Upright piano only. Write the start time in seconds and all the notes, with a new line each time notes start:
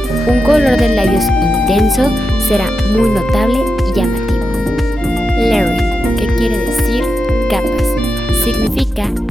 Already playing: D#2 A#2 A#3 D#4 G4
0.09 D#2
0.41 A#3
0.74 D#4
1.04 A#2
1.36 D#4
1.68 G4
2.00 F2
2.31 A3
2.64 C4
2.96 C3
3.29 C4
3.61 F4
3.95 A#2
4.30 C4
4.65 D4
5.01 F3
5.36 D4
5.70 F4
6.03 A#2
6.35 F3
6.67 D4 F4
6.99 D4 F4
7.31 A#3
7.64 D4 F4
7.96 A#2
8.29 F3
8.61 D4 F4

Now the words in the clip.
un color de labios intenso será muy notable y llamativo. Layering, que quiere decir capas, significa